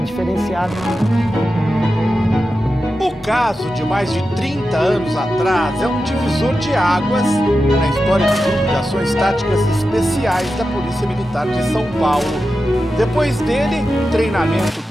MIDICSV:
0, 0, Header, 1, 6, 480
1, 0, Start_track
1, 0, Key_signature, 5, "major"
1, 0, Tempo, 497100
1, 573, Time_signature, 2, 2, 24, 8
1, 3452, Tempo, 485437
1, 9212, Tempo, 505476
1, 11612, Tempo, 487013
1, 14350, End_track
2, 0, Start_track
2, 0, Title_t, "Violin section"
2, 0, Program_c, 0, 48
2, 0, Note_on_c, 0, 71, 56
2, 535, Note_off_c, 0, 71, 0
2, 571, Note_on_c, 0, 73, 61
2, 1037, Note_off_c, 0, 73, 0
2, 1049, Note_on_c, 0, 70, 59
2, 1509, Note_off_c, 0, 70, 0
2, 1520, Note_on_c, 0, 68, 72
2, 2478, Note_off_c, 0, 68, 0
2, 2496, Note_on_c, 0, 66, 51
2, 2925, Note_off_c, 0, 66, 0
2, 2978, Note_on_c, 0, 66, 43
2, 3199, Note_off_c, 0, 66, 0
2, 3213, Note_on_c, 0, 68, 40
2, 3453, Note_off_c, 0, 68, 0
2, 3454, Note_on_c, 0, 83, 51
2, 3903, Note_off_c, 0, 83, 0
2, 3942, Note_on_c, 0, 82, 47
2, 4411, Note_off_c, 0, 82, 0
2, 4445, Note_on_c, 0, 83, 53
2, 4915, Note_off_c, 0, 83, 0
2, 4928, Note_on_c, 0, 83, 52
2, 5383, Note_off_c, 0, 83, 0
2, 5395, Note_on_c, 0, 83, 57
2, 5865, Note_off_c, 0, 83, 0
2, 5886, Note_on_c, 0, 82, 59
2, 6356, Note_on_c, 0, 83, 68
2, 6358, Note_off_c, 0, 82, 0
2, 6809, Note_off_c, 0, 83, 0
2, 6820, Note_on_c, 0, 83, 63
2, 7288, Note_off_c, 0, 83, 0
2, 7531, Note_on_c, 0, 83, 76
2, 7644, Note_off_c, 0, 83, 0
2, 8012, Note_on_c, 0, 83, 72
2, 8124, Note_off_c, 0, 83, 0
2, 8488, Note_on_c, 0, 82, 72
2, 8600, Note_off_c, 0, 82, 0
2, 8969, Note_on_c, 0, 82, 62
2, 9082, Note_off_c, 0, 82, 0
2, 9214, Note_on_c, 0, 83, 60
2, 9654, Note_off_c, 0, 83, 0
2, 9689, Note_on_c, 0, 82, 51
2, 10170, Note_off_c, 0, 82, 0
2, 10176, Note_on_c, 0, 83, 47
2, 10951, Note_off_c, 0, 83, 0
2, 11155, Note_on_c, 0, 75, 55
2, 11587, Note_off_c, 0, 75, 0
2, 11630, Note_on_c, 0, 70, 53
2, 12105, Note_off_c, 0, 70, 0
2, 12113, Note_on_c, 0, 71, 56
2, 12562, Note_off_c, 0, 71, 0
2, 12573, Note_on_c, 0, 71, 55
2, 13046, Note_off_c, 0, 71, 0
2, 13058, Note_on_c, 0, 71, 63
2, 13527, Note_off_c, 0, 71, 0
2, 13538, Note_on_c, 0, 75, 59
2, 13999, Note_off_c, 0, 75, 0
2, 14011, Note_on_c, 0, 75, 68
2, 14350, Note_off_c, 0, 75, 0
2, 14350, End_track
3, 0, Start_track
3, 0, Title_t, "Violin section"
3, 0, Program_c, 1, 48
3, 336, Note_on_c, 1, 80, 50
3, 337, Note_on_c, 1, 71, 48
3, 446, Note_off_c, 1, 80, 0
3, 447, Note_off_c, 1, 71, 0
3, 802, Note_on_c, 1, 80, 55
3, 811, Note_on_c, 1, 68, 56
3, 917, Note_off_c, 1, 80, 0
3, 921, Note_off_c, 1, 68, 0
3, 1283, Note_on_c, 1, 78, 53
3, 1290, Note_on_c, 1, 70, 55
3, 1392, Note_off_c, 1, 78, 0
3, 1396, Note_off_c, 1, 70, 0
3, 1754, Note_on_c, 1, 71, 62
3, 1756, Note_on_c, 1, 83, 57
3, 1865, Note_off_c, 1, 71, 0
3, 1866, Note_off_c, 1, 83, 0
3, 2236, Note_on_c, 1, 78, 44
3, 2239, Note_on_c, 1, 70, 42
3, 2348, Note_off_c, 1, 78, 0
3, 2350, Note_off_c, 1, 70, 0
3, 2720, Note_on_c, 1, 71, 39
3, 2724, Note_on_c, 1, 78, 40
3, 2834, Note_off_c, 1, 71, 0
3, 2835, Note_off_c, 1, 78, 0
3, 3202, Note_on_c, 1, 78, 37
3, 3203, Note_on_c, 1, 71, 38
3, 3318, Note_off_c, 1, 78, 0
3, 3319, Note_off_c, 1, 71, 0
3, 3442, Note_on_c, 1, 75, 51
3, 3445, Note_on_c, 1, 78, 49
3, 3896, Note_off_c, 1, 75, 0
3, 3898, Note_off_c, 1, 78, 0
3, 3933, Note_on_c, 1, 73, 55
3, 3938, Note_on_c, 1, 78, 55
3, 4400, Note_off_c, 1, 78, 0
3, 4410, Note_on_c, 1, 75, 54
3, 4412, Note_on_c, 1, 78, 52
3, 4417, Note_off_c, 1, 73, 0
3, 4876, Note_off_c, 1, 75, 0
3, 4885, Note_off_c, 1, 78, 0
3, 4888, Note_on_c, 1, 75, 59
3, 4897, Note_on_c, 1, 78, 60
3, 5356, Note_off_c, 1, 75, 0
3, 5368, Note_on_c, 1, 75, 58
3, 5370, Note_off_c, 1, 78, 0
3, 5372, Note_on_c, 1, 80, 57
3, 5851, Note_off_c, 1, 75, 0
3, 5853, Note_off_c, 1, 80, 0
3, 5869, Note_on_c, 1, 79, 62
3, 5870, Note_on_c, 1, 75, 62
3, 6340, Note_off_c, 1, 75, 0
3, 6349, Note_off_c, 1, 79, 0
3, 6363, Note_on_c, 1, 75, 64
3, 6365, Note_on_c, 1, 80, 68
3, 6823, Note_off_c, 1, 75, 0
3, 6824, Note_off_c, 1, 80, 0
3, 6840, Note_on_c, 1, 75, 67
3, 6840, Note_on_c, 1, 80, 70
3, 7298, Note_off_c, 1, 75, 0
3, 7298, Note_off_c, 1, 80, 0
3, 7545, Note_on_c, 1, 76, 65
3, 7550, Note_on_c, 1, 80, 67
3, 7652, Note_off_c, 1, 76, 0
3, 7654, Note_off_c, 1, 80, 0
3, 8020, Note_on_c, 1, 76, 65
3, 8028, Note_on_c, 1, 80, 62
3, 8128, Note_off_c, 1, 76, 0
3, 8133, Note_off_c, 1, 80, 0
3, 8482, Note_on_c, 1, 78, 67
3, 8483, Note_on_c, 1, 76, 64
3, 8596, Note_off_c, 1, 78, 0
3, 8597, Note_off_c, 1, 76, 0
3, 8972, Note_on_c, 1, 78, 59
3, 8980, Note_on_c, 1, 76, 59
3, 9084, Note_off_c, 1, 78, 0
3, 9088, Note_off_c, 1, 76, 0
3, 9213, Note_on_c, 1, 75, 58
3, 9289, Note_off_c, 1, 75, 0
3, 9469, Note_on_c, 1, 76, 56
3, 9545, Note_off_c, 1, 76, 0
3, 9701, Note_on_c, 1, 78, 59
3, 9707, Note_on_c, 1, 76, 58
3, 10167, Note_off_c, 1, 78, 0
3, 10179, Note_off_c, 1, 76, 0
3, 10182, Note_on_c, 1, 75, 53
3, 10191, Note_on_c, 1, 78, 50
3, 10942, Note_off_c, 1, 78, 0
3, 10954, Note_off_c, 1, 75, 0
3, 11140, Note_on_c, 1, 75, 71
3, 11578, Note_off_c, 1, 75, 0
3, 11617, Note_on_c, 1, 73, 67
3, 12091, Note_on_c, 1, 71, 66
3, 12098, Note_off_c, 1, 73, 0
3, 12565, Note_off_c, 1, 71, 0
3, 12574, Note_on_c, 1, 66, 63
3, 13046, Note_off_c, 1, 66, 0
3, 13066, Note_on_c, 1, 68, 70
3, 13531, Note_off_c, 1, 68, 0
3, 13544, Note_on_c, 1, 70, 71
3, 14018, Note_off_c, 1, 70, 0
3, 14020, Note_on_c, 1, 71, 77
3, 14350, Note_off_c, 1, 71, 0
3, 14350, End_track
4, 0, Start_track
4, 0, Title_t, "Viola section"
4, 0, Program_c, 2, 48
4, 342, Note_on_c, 2, 64, 53
4, 344, Note_on_c, 2, 59, 53
4, 449, Note_off_c, 2, 64, 0
4, 451, Note_off_c, 2, 59, 0
4, 821, Note_on_c, 2, 64, 52
4, 824, Note_on_c, 2, 61, 55
4, 926, Note_off_c, 2, 64, 0
4, 928, Note_off_c, 2, 61, 0
4, 1290, Note_on_c, 2, 64, 66
4, 1292, Note_on_c, 2, 61, 67
4, 1396, Note_off_c, 2, 64, 0
4, 1397, Note_off_c, 2, 61, 0
4, 1754, Note_on_c, 2, 63, 56
4, 1759, Note_on_c, 2, 59, 56
4, 1865, Note_off_c, 2, 63, 0
4, 1867, Note_off_c, 2, 59, 0
4, 2231, Note_on_c, 2, 61, 52
4, 2233, Note_on_c, 2, 64, 50
4, 2345, Note_off_c, 2, 61, 0
4, 2346, Note_off_c, 2, 64, 0
4, 2722, Note_on_c, 2, 63, 40
4, 2724, Note_on_c, 2, 59, 36
4, 2835, Note_off_c, 2, 63, 0
4, 2836, Note_off_c, 2, 59, 0
4, 3208, Note_on_c, 2, 59, 41
4, 3211, Note_on_c, 2, 63, 41
4, 3321, Note_off_c, 2, 59, 0
4, 3323, Note_off_c, 2, 63, 0
4, 3445, Note_on_c, 2, 66, 70
4, 3524, Note_off_c, 2, 66, 0
4, 3691, Note_on_c, 2, 63, 61
4, 3770, Note_off_c, 2, 63, 0
4, 3931, Note_on_c, 2, 64, 74
4, 4010, Note_off_c, 2, 64, 0
4, 4176, Note_on_c, 2, 66, 72
4, 4255, Note_off_c, 2, 66, 0
4, 4415, Note_on_c, 2, 68, 75
4, 4653, Note_off_c, 2, 68, 0
4, 4659, Note_on_c, 2, 66, 73
4, 4778, Note_off_c, 2, 66, 0
4, 4793, Note_on_c, 2, 64, 64
4, 4904, Note_on_c, 2, 63, 73
4, 4908, Note_off_c, 2, 64, 0
4, 4983, Note_off_c, 2, 63, 0
4, 5146, Note_on_c, 2, 66, 82
4, 5379, Note_off_c, 2, 66, 0
4, 5395, Note_on_c, 2, 63, 76
4, 5630, Note_off_c, 2, 63, 0
4, 5633, Note_on_c, 2, 59, 74
4, 5868, Note_off_c, 2, 59, 0
4, 5877, Note_on_c, 2, 61, 83
4, 6109, Note_on_c, 2, 63, 88
4, 6114, Note_off_c, 2, 61, 0
4, 6348, Note_off_c, 2, 63, 0
4, 6351, Note_on_c, 2, 64, 80
4, 6588, Note_off_c, 2, 64, 0
4, 6590, Note_on_c, 2, 63, 77
4, 6705, Note_off_c, 2, 63, 0
4, 6718, Note_on_c, 2, 61, 78
4, 6832, Note_off_c, 2, 61, 0
4, 6832, Note_on_c, 2, 59, 91
4, 7066, Note_off_c, 2, 59, 0
4, 7072, Note_on_c, 2, 63, 91
4, 7304, Note_off_c, 2, 63, 0
4, 7306, Note_on_c, 2, 68, 93
4, 7532, Note_on_c, 2, 71, 94
4, 7540, Note_off_c, 2, 68, 0
4, 7772, Note_off_c, 2, 71, 0
4, 7775, Note_on_c, 2, 73, 98
4, 8014, Note_off_c, 2, 73, 0
4, 8018, Note_on_c, 2, 75, 105
4, 8250, Note_off_c, 2, 75, 0
4, 8262, Note_on_c, 2, 73, 91
4, 8490, Note_off_c, 2, 73, 0
4, 8494, Note_on_c, 2, 71, 84
4, 8574, Note_off_c, 2, 71, 0
4, 8730, Note_on_c, 2, 70, 94
4, 9204, Note_off_c, 2, 70, 0
4, 9210, Note_on_c, 2, 68, 92
4, 9443, Note_off_c, 2, 68, 0
4, 9452, Note_on_c, 2, 63, 74
4, 9683, Note_off_c, 2, 63, 0
4, 9685, Note_on_c, 2, 64, 75
4, 9924, Note_on_c, 2, 61, 72
4, 9925, Note_off_c, 2, 64, 0
4, 10000, Note_off_c, 2, 61, 0
4, 10163, Note_on_c, 2, 59, 66
4, 10884, Note_off_c, 2, 59, 0
4, 11143, Note_on_c, 2, 66, 81
4, 11362, Note_off_c, 2, 66, 0
4, 11373, Note_on_c, 2, 63, 66
4, 11449, Note_off_c, 2, 63, 0
4, 11605, Note_on_c, 2, 64, 81
4, 11846, Note_off_c, 2, 64, 0
4, 11848, Note_on_c, 2, 66, 84
4, 12086, Note_on_c, 2, 68, 84
4, 12093, Note_off_c, 2, 66, 0
4, 12332, Note_off_c, 2, 68, 0
4, 12333, Note_on_c, 2, 66, 74
4, 12452, Note_off_c, 2, 66, 0
4, 12457, Note_on_c, 2, 64, 74
4, 12566, Note_on_c, 2, 63, 78
4, 12577, Note_off_c, 2, 64, 0
4, 12645, Note_off_c, 2, 63, 0
4, 12808, Note_on_c, 2, 66, 88
4, 12887, Note_off_c, 2, 66, 0
4, 13049, Note_on_c, 2, 63, 82
4, 13128, Note_off_c, 2, 63, 0
4, 13294, Note_on_c, 2, 59, 69
4, 13373, Note_off_c, 2, 59, 0
4, 13521, Note_on_c, 2, 61, 87
4, 13762, Note_off_c, 2, 61, 0
4, 13762, Note_on_c, 2, 63, 87
4, 13841, Note_off_c, 2, 63, 0
4, 14013, Note_on_c, 2, 64, 91
4, 14248, Note_off_c, 2, 64, 0
4, 14257, Note_on_c, 2, 63, 85
4, 14350, Note_off_c, 2, 63, 0
4, 14350, End_track
5, 0, Start_track
5, 0, Title_t, "Cello section"
5, 0, Program_c, 3, 48
5, 92, Note_on_c, 3, 59, 69
5, 328, Note_off_c, 3, 59, 0
5, 332, Note_on_c, 3, 56, 71
5, 567, Note_off_c, 3, 56, 0
5, 569, Note_on_c, 3, 54, 73
5, 921, Note_off_c, 3, 54, 0
5, 943, Note_on_c, 3, 56, 72
5, 1052, Note_off_c, 3, 56, 0
5, 1054, Note_on_c, 3, 58, 78
5, 1280, Note_on_c, 3, 54, 80
5, 1282, Note_off_c, 3, 58, 0
5, 1512, Note_off_c, 3, 54, 0
5, 1517, Note_on_c, 3, 51, 78
5, 1872, Note_off_c, 3, 51, 0
5, 1879, Note_on_c, 3, 52, 70
5, 1986, Note_on_c, 3, 54, 71
5, 1993, Note_off_c, 3, 52, 0
5, 2230, Note_on_c, 3, 49, 61
5, 2231, Note_off_c, 3, 54, 0
5, 2308, Note_off_c, 3, 49, 0
5, 2472, Note_on_c, 3, 51, 53
5, 3191, Note_off_c, 3, 51, 0
5, 3447, Note_on_c, 3, 47, 50
5, 3899, Note_off_c, 3, 47, 0
5, 3929, Note_on_c, 3, 42, 49
5, 4414, Note_on_c, 3, 47, 53
5, 4415, Note_off_c, 3, 42, 0
5, 4895, Note_on_c, 3, 46, 50
5, 4899, Note_off_c, 3, 47, 0
5, 5378, Note_on_c, 3, 44, 57
5, 5379, Note_off_c, 3, 46, 0
5, 5856, Note_off_c, 3, 44, 0
5, 5862, Note_on_c, 3, 39, 65
5, 6336, Note_off_c, 3, 39, 0
5, 6344, Note_on_c, 3, 44, 66
5, 7297, Note_on_c, 3, 49, 80
5, 7298, Note_off_c, 3, 44, 0
5, 7694, Note_off_c, 3, 49, 0
5, 7769, Note_on_c, 3, 44, 71
5, 8169, Note_off_c, 3, 44, 0
5, 8243, Note_on_c, 3, 42, 80
5, 8644, Note_off_c, 3, 42, 0
5, 8722, Note_on_c, 3, 37, 69
5, 9128, Note_off_c, 3, 37, 0
5, 9208, Note_on_c, 3, 44, 66
5, 9651, Note_off_c, 3, 44, 0
5, 9690, Note_on_c, 3, 42, 59
5, 10171, Note_off_c, 3, 42, 0
5, 10177, Note_on_c, 3, 47, 50
5, 10936, Note_off_c, 3, 47, 0
5, 11147, Note_on_c, 3, 47, 54
5, 11582, Note_off_c, 3, 47, 0
5, 11622, Note_on_c, 3, 42, 54
5, 12098, Note_on_c, 3, 47, 60
5, 12101, Note_off_c, 3, 42, 0
5, 12564, Note_on_c, 3, 46, 57
5, 12578, Note_off_c, 3, 47, 0
5, 13044, Note_on_c, 3, 44, 63
5, 13050, Note_off_c, 3, 46, 0
5, 13519, Note_off_c, 3, 44, 0
5, 13526, Note_on_c, 3, 39, 64
5, 14002, Note_on_c, 3, 44, 69
5, 14009, Note_off_c, 3, 39, 0
5, 14350, Note_off_c, 3, 44, 0
5, 14350, End_track
6, 0, Start_track
6, 0, Title_t, "Double bass section"
6, 0, Program_c, 4, 48
6, 101, Note_on_c, 4, 28, 50
6, 497, Note_off_c, 4, 28, 0
6, 590, Note_on_c, 4, 28, 52
6, 978, Note_off_c, 4, 28, 0
6, 1057, Note_on_c, 4, 30, 58
6, 1444, Note_off_c, 4, 30, 0
6, 1530, Note_on_c, 4, 32, 63
6, 1918, Note_off_c, 4, 32, 0
6, 2005, Note_on_c, 4, 30, 61
6, 2402, Note_off_c, 4, 30, 0
6, 2486, Note_on_c, 4, 35, 46
6, 2888, Note_off_c, 4, 35, 0
6, 2966, Note_on_c, 4, 30, 41
6, 3371, Note_off_c, 4, 30, 0
6, 3462, Note_on_c, 4, 35, 51
6, 3907, Note_off_c, 4, 35, 0
6, 3948, Note_on_c, 4, 30, 55
6, 4424, Note_off_c, 4, 30, 0
6, 4431, Note_on_c, 4, 35, 51
6, 4908, Note_off_c, 4, 35, 0
6, 4919, Note_on_c, 4, 34, 53
6, 5391, Note_off_c, 4, 34, 0
6, 5400, Note_on_c, 4, 32, 53
6, 5867, Note_off_c, 4, 32, 0
6, 5881, Note_on_c, 4, 39, 65
6, 6345, Note_off_c, 4, 39, 0
6, 6360, Note_on_c, 4, 32, 66
6, 7306, Note_off_c, 4, 32, 0
6, 7312, Note_on_c, 4, 37, 73
6, 7701, Note_off_c, 4, 37, 0
6, 7771, Note_on_c, 4, 32, 73
6, 8171, Note_off_c, 4, 32, 0
6, 8252, Note_on_c, 4, 30, 76
6, 8649, Note_off_c, 4, 30, 0
6, 8727, Note_on_c, 4, 37, 69
6, 9131, Note_off_c, 4, 37, 0
6, 9220, Note_on_c, 4, 32, 59
6, 9658, Note_off_c, 4, 32, 0
6, 9694, Note_on_c, 4, 30, 57
6, 10164, Note_on_c, 4, 35, 45
6, 10173, Note_off_c, 4, 30, 0
6, 10929, Note_off_c, 4, 35, 0
6, 11149, Note_on_c, 4, 35, 53
6, 11584, Note_off_c, 4, 35, 0
6, 11619, Note_on_c, 4, 30, 59
6, 12100, Note_off_c, 4, 30, 0
6, 12105, Note_on_c, 4, 35, 61
6, 12581, Note_off_c, 4, 35, 0
6, 12585, Note_on_c, 4, 34, 54
6, 13053, Note_on_c, 4, 32, 62
6, 13061, Note_off_c, 4, 34, 0
6, 13524, Note_off_c, 4, 32, 0
6, 13535, Note_on_c, 4, 39, 68
6, 14014, Note_off_c, 4, 39, 0
6, 14019, Note_on_c, 4, 32, 65
6, 14350, Note_off_c, 4, 32, 0
6, 14350, End_track
0, 0, End_of_file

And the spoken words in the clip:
diferenciada. O caso de mais de 30 anos atrás é um divisor de águas na história do Grupo de Ações Táticas Especiais da Polícia Militar de São Paulo. Depois dele, treinamento